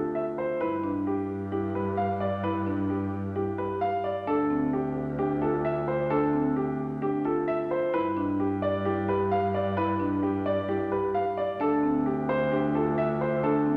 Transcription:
Already playing: D2 F4 A4
0.15 E5
0.38 C5
0.61 G2 E4 B4
0.84 D4
1.07 G4
1.52 E4 G4
1.75 G4 B4
1.97 F5
2.20 D5
2.44 E4 B4
2.67 D4
2.90 G4
3.36 E4 G4
3.58 G4 B4
3.81 F5
4.04 D5
4.27 D2 D4 A4
4.50 C4
4.73 G4
5.19 D4 G4
5.42 F4 A4
5.65 E5
5.88 C5
6.10 D4 A4
6.33 C4
6.56 G4
7.02 D4 G4
7.25 F4 A4
7.48 E5
7.71 C5
7.94 G2 E4 B4
8.17 D4
8.40 G4
8.62 D5
8.85 E4 G4
9.08 G4 B4
9.31 F5
9.54 D5
9.77 E4 B4
10.00 D4
10.23 G4
10.46 D5
10.68 E4 G4
10.91 G4 B4
11.14 F5
11.37 D5
11.60 D2 D4 A4
11.83 C4
12.06 G4
12.29 C5
12.52 D4 G4
12.75 F4 A4
12.98 E5
13.21 C5
13.43 D4 A4
13.66 C4

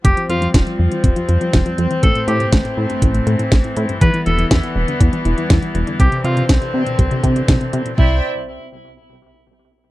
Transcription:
0.05 F1 F3 G3 C4 G4, kick, closed hi-hat
0.17 F3, closed hi-hat
0.29 F2 F3 F4, closed hi-hat
0.42 F3, closed hi-hat
0.54 F1 F4, kick, snare, closed hi-hat
0.67 F3, closed hi-hat
0.79 F2 F3
0.91 E3, closed hi-hat
1.04 F1 C4, kick, closed hi-hat
1.16 F3, closed hi-hat
1.29 F2 F4, closed hi-hat
1.41 F3, closed hi-hat
1.53 F1 F4, kick, snare, closed hi-hat
1.66 F3, closed hi-hat
1.78 F2 F3, closed hi-hat
1.91 E3, closed hi-hat
2.03 A1 A2 E3 A3 A4, kick, closed hi-hat
2.15 A2, closed hi-hat
2.28 A2 G4, closed hi-hat
2.40 A2, closed hi-hat
2.52 A1 A3, kick, snare, closed hi-hat
2.65 A2, closed hi-hat
2.77 A2
2.90 G2, closed hi-hat
3.02 A1 E3, kick, closed hi-hat
3.14 A2, closed hi-hat
3.27 A2 A3, closed hi-hat
3.39 A2, closed hi-hat
3.52 A1 A3, kick, snare, closed hi-hat
3.64 A2, closed hi-hat
3.77 A2, closed hi-hat
3.89 G2, closed hi-hat
4.01 E2 E3 G3 B3 B4, kick, closed hi-hat
4.14 E3, closed hi-hat
4.26 E1 E3 A4, closed hi-hat
4.39 E3, closed hi-hat
4.51 E2 E4, kick, snare, closed hi-hat
4.63 E3, closed hi-hat
4.76 E1 E3
4.88 D3, closed hi-hat
5.00 E2 B3, kick, closed hi-hat
5.13 E3, closed hi-hat
5.25 E1 E4, closed hi-hat
5.38 E3, closed hi-hat
5.50 E2 E4, kick, snare, closed hi-hat
5.62 E3, closed hi-hat
5.75 E1 E3, closed hi-hat
5.87 D3, closed hi-hat
6.00 C2 C3 D3 C4 G4, kick, closed hi-hat
6.12 C3, closed hi-hat
6.24 C3 F4, closed hi-hat
6.37 C3, closed hi-hat
6.49 C2 C4, kick, snare, closed hi-hat
6.62 C3, closed hi-hat
6.74 C3
6.86 B2, closed hi-hat
6.99 C2 G3, kick, closed hi-hat
7.11 C3, closed hi-hat
7.24 C3 C4, kick, closed hi-hat
7.36 C3, closed hi-hat
7.48 C2 C4, kick, snare, closed hi-hat
7.61 C3, closed hi-hat
7.73 C3, closed hi-hat
7.85 B2, closed hi-hat
7.98 C2 C3 C4 E4 C5 D5 E5 G5, kick

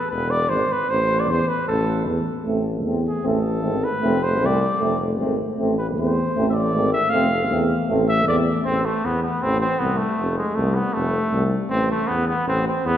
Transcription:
0.11 E1 B4
0.30 D5
0.49 G#1 C5
0.72 B4
0.89 A1 C5
1.20 D5
1.29 E2 C5
1.48 B4
1.68 A1 A4
2.08 E2
2.46 A1 A3 C4
2.84 E2 A3 C4
3.08 G#4
3.24 A1 A3 C4 A4
3.62 G#1 A3 C4
3.84 B4
4.03 F1 A3 C4
4.23 C5
4.40 C2 A3 C4
4.46 D5
4.80 F1 A3 C4
5.20 G#1 A3 C4
5.58 A1 A3 C4
5.78 B4
5.97 E2 A3 C4 C5
6.35 A1 A3 C4
6.50 D5 E5
6.73 G#1 A3 C4
6.93 E5
7.10 F1 A3 C4 F5
7.51 E2 A3 C4
7.89 A1 A3 C4
8.09 E5
8.27 E2 A3 C4 D5
8.65 A1 C4
8.85 A3
9.04 E2 B3
9.23 B3
9.42 A1 C4
9.61 C4
9.79 C2 B3
9.97 A3
10.19 F1
10.38 G#3
10.55 C2 A3
10.75 B3
10.94 F1 A3
11.33 C2
11.69 A1 C4
11.91 A3
12.08 E2 B3
12.28 B3
12.47 A1 C4
12.68 C4
12.85 E2 B3

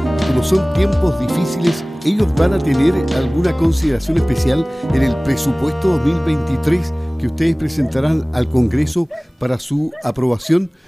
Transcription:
Already playing: D#2 D#3 A#3 D4 G4
0.03 D#3 A#3 D#4 G4 D5
0.19 snare, closed hi-hat
0.55 D4, closed hi-hat
0.75 C2, kick
0.93 A#1, kick, snare, closed hi-hat
1.28 D#3 A#3 C4 D4 F4, closed hi-hat
1.37 G4
1.65 snare, closed hi-hat
2.02 closed hi-hat
2.20 D#2, kick
2.36 D2 D3 C4 F4 G#4, kick, closed hi-hat
2.74 A#3, closed hi-hat
2.92 D3 C4 F4 A#4
3.08 snare, closed hi-hat
3.44 C4, closed hi-hat
3.65 C2, kick
3.82 G1, snare, closed hi-hat
4.16 G3 B3 F4 G#4, kick, closed hi-hat
4.21 B4
4.38 kick
4.83 D#3
4.88 D#2 A#3 D#4, kick
4.93 G4
4.98 D5

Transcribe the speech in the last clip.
Y como son tiempos difíciles, ellos van a tener alguna consideración especial en el presupuesto 2023 que ustedes presentarán al Congreso para su aprobación,